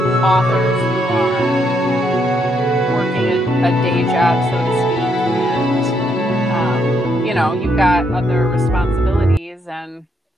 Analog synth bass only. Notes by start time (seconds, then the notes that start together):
0.05 B2
0.36 B2
0.80 B2
1.10 A2
1.39 B2
1.84 B2
2.13 B2
2.44 B2
2.87 B2
3.17 A2
3.47 B2
3.92 B2
4.21 B2
4.52 B2
4.97 B2
5.26 A2
5.55 B2
6.00 B2
6.30 B2
6.60 B2
7.05 B2
7.35 A2
7.64 B1
8.09 B2
8.54 B2
8.68 G#1
8.98 B1
9.13 F#2